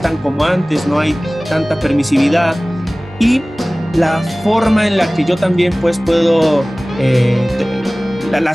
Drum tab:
HH |x-x-x-x-x-x-x-x-|x-x-x-x-x-x-x-x-|x-x-x-x-x-x-x-x-|
SD |----oo------o---|----o-------o---|----oo------o---|
BD |o-o---o---o-----|o-o---o---o-----|o-o---o---o-----|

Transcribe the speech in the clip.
tan como antes, no hay tanta permisividad. Y la forma en la que yo también pues puedo, eh, la,